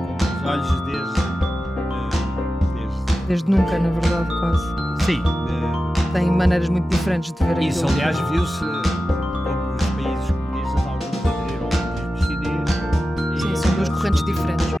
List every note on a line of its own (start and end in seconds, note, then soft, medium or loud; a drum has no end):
0.00 0.41 C3 medium
0.00 0.36 C4 medium
0.00 0.36 D#4 medium
0.00 0.37 F4 medium
0.00 0.37 A4 medium
0.09 0.89 F2 medium
0.20 0.46 F6 medium
0.20 kick medium
0.20 snare loud
0.20 clap medium
0.44 1.29 C4 medium
0.44 1.29 D#4 medium
0.44 1.30 F4 medium
0.44 1.30 G4 medium
0.44 0.70 D#6 medium
0.69 0.94 D6 medium
0.69 kick loud
0.93 1.15 A2 medium
0.93 1.18 F6 medium
1.16 1.39 F2 medium
1.16 1.40 D6 medium
1.16 kick medium
1.16 snare medium
1.16 clap medium
1.40 1.63 C2 medium
1.40 2.09 G2 soft
1.40 1.72 C4 medium
1.40 1.73 D4 soft
1.40 1.73 G4 medium
1.40 1.73 C5 medium
1.40 1.87 D6 medium
1.40 kick loud
1.65 2.10 C2 medium
1.76 2.29 C4 medium
1.76 2.30 D4 medium
1.76 2.30 G4 medium
1.76 2.30 C5 medium
1.91 2.12 C6 medium
2.12 2.58 C2 medium
2.12 2.82 A#5 medium
2.12 kick medium
2.12 snare medium
2.12 clap medium
2.37 3.21 C4 medium
2.37 3.21 D4 medium
2.37 3.22 G4 medium
2.37 3.22 C5 medium
2.61 3.30 C2 medium
2.61 kick loud
3.09 kick medium
3.09 snare medium
3.09 clap medium
3.57 3.90 A#1 medium
3.57 4.20 A#3 medium
3.57 4.20 D4 medium
3.57 4.21 F4 medium
3.57 4.21 A4 medium
3.57 kick medium
3.93 4.73 A#1 medium
4.04 4.28 F6 medium
4.04 kick loud
4.04 snare loud
4.04 clap medium
4.29 5.13 A#3 medium
4.29 5.13 D4 soft
4.29 5.14 F4 medium
4.29 5.14 A4 medium
4.29 4.52 D#6 medium
4.53 4.79 D6 medium
4.53 kick loud
4.77 4.99 D2 medium
4.77 4.89 F6 medium
5.00 5.23 A#1 medium
5.00 5.25 D6 medium
5.00 kick medium
5.00 snare medium
5.00 clap medium
5.24 5.47 D#2 medium
5.24 5.93 A#2 soft
5.24 5.56 A#3 medium
5.24 5.56 D#4 medium
5.24 5.57 F4 medium
5.24 5.57 A#4 medium
5.24 5.75 D6 medium
5.24 kick loud
5.24 snare soft
5.49 5.94 D#2 medium
5.61 6.14 A#3 medium
5.61 6.14 D#4 medium
5.61 6.14 F4 medium
5.61 6.14 A#4 medium
5.74 5.85 C6 medium
5.96 6.42 D#2 medium
5.96 6.66 A#5 medium
5.96 kick medium
5.96 snare medium
5.96 clap medium
6.20 7.05 A#3 medium
6.20 7.05 D#4 medium
6.20 7.06 F4 soft
6.20 6.27 A4 medium
6.28 7.09 A#4 medium
6.45 7.13 D#2 medium
6.45 kick loud
6.93 kick medium
6.93 snare medium
6.93 clap medium
7.41 7.75 F2 medium
7.41 8.09 C3 medium
7.41 8.04 C4 medium
7.41 8.04 D#4 medium
7.41 8.05 F4 medium
7.41 8.05 A4 medium
7.41 kick loud
7.77 8.57 F2 medium
7.89 8.14 F6 medium
7.89 kick medium
7.89 snare loud
7.89 clap medium
8.12 8.97 C4 medium
8.12 8.97 D#4 medium
8.12 8.97 F4 medium
8.12 8.19 G4 soft
8.12 8.36 D#6 medium
8.19 9.01 A4 medium
8.37 8.48 D6 medium
8.37 kick loud
8.61 8.83 A2 medium
8.61 8.74 F6 medium
8.74 8.85 D#6 medium
8.85 9.07 F2 medium
8.85 9.23 D6 medium
8.85 kick medium
8.85 snare medium
8.85 clap medium
9.08 9.31 C2 medium
9.08 9.77 G2 medium
9.08 9.40 C4 medium
9.08 9.40 D4 medium
9.08 9.41 G4 medium
9.08 9.41 C5 medium
9.08 kick loud
9.23 9.33 C6 medium
9.33 9.78 C2 medium
9.33 10.74 D6 medium
9.45 9.98 C4 medium
9.45 9.98 D4 medium
9.45 9.98 G4 medium
9.45 9.98 C5 medium
9.80 10.26 C2 medium
9.80 kick medium
9.80 snare loud
9.80 clap medium
10.04 10.89 C4 medium
10.04 10.89 D4 medium
10.04 10.89 G4 medium
10.04 10.90 C5 medium
10.29 10.97 C2 medium
10.29 kick medium
10.53 10.64 C6 medium
10.65 10.76 A#5 medium
10.77 10.99 G5 medium
10.77 kick medium
10.77 snare soft
11.01 11.23 F5 soft
11.01 snare medium
11.13 snare medium
11.24 11.58 A#1 medium
11.24 11.93 A#2 medium
11.24 11.93 F3 medium
11.24 11.56 A#3 medium
11.24 11.56 D4 medium
11.24 11.57 F4 medium
11.24 11.57 A4 medium
11.24 11.75 D6 medium
11.24 kick loud
11.24 crash medium
11.48 closed hi-hat medium
11.48 floor tom soft
11.60 12.41 A#1 medium
11.60 12.34 A#3 medium
11.60 12.35 D4 medium
11.60 12.35 F4 medium
11.60 12.35 A4 medium
11.72 12.21 F6 medium
11.72 kick medium
11.72 snare loud
11.72 clap medium
11.72 closed hi-hat medium
11.96 closed hi-hat soft
11.96 floor tom soft
12.20 12.71 F6 medium
12.20 kick loud
12.20 closed hi-hat loud
12.44 12.67 D2 medium
12.44 12.76 A#3 medium
12.44 12.76 D4 medium
12.44 12.77 F4 medium
12.44 12.77 A4 medium
12.44 closed hi-hat medium
12.44 floor tom medium
12.68 12.91 A#1 medium
12.68 13.19 G6 medium
12.68 kick medium
12.68 snare medium
12.68 clap medium
12.68 closed hi-hat medium
12.80 12.90 A#3 medium
12.80 12.93 D4 medium
12.80 12.91 F4 medium
12.80 12.93 A4 medium
12.92 13.15 D#2 medium
12.92 13.61 A#2 medium
12.92 13.45 A#3 medium
12.92 13.45 D#4 medium
12.92 13.46 F4 medium
12.92 13.46 A#4 medium
12.92 kick loud
12.92 snare soft
12.92 closed hi-hat medium
12.92 floor tom medium
13.16 13.61 D#2 medium
13.16 13.42 F6 medium
13.16 closed hi-hat medium
13.41 13.86 D6 medium
13.41 closed hi-hat medium
13.41 floor tom medium
13.52 14.26 A#3 medium
13.52 14.26 D#4 medium
13.52 14.26 F4 medium
13.52 14.27 A#4 medium
13.64 14.09 D#2 medium
13.64 kick medium
13.64 snare loud
13.64 clap medium
13.64 closed hi-hat medium
13.88 14.01 D#6 medium
13.88 closed hi-hat medium
14.12 14.77 D#2 medium
14.12 14.77 D#6 medium
14.12 kick loud
14.12 closed hi-hat medium
14.36 14.68 A#3 medium
14.36 14.68 D#4 medium
14.36 14.68 F4 medium
14.36 14.69 A#4 medium
14.36 closed hi-hat medium
14.36 floor tom medium
14.60 kick medium
14.60 snare loud
14.60 clap medium
14.60 closed hi-hat medium
14.72 14.77 A#3 medium
14.72 14.77 D#4 medium
14.72 14.77 F4 medium
14.72 14.77 G4 medium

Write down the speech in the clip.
com bons olhos desde Uh, desde, desde nunca, na verdade, quase. Sim. De... Tem maneiras muito diferentes de ver aquilo. Isso, aliás, que... viu-se uh, como os países comunistas, alguns aderiram ao comunismo chinês. Sim, são duas correntes diferentes.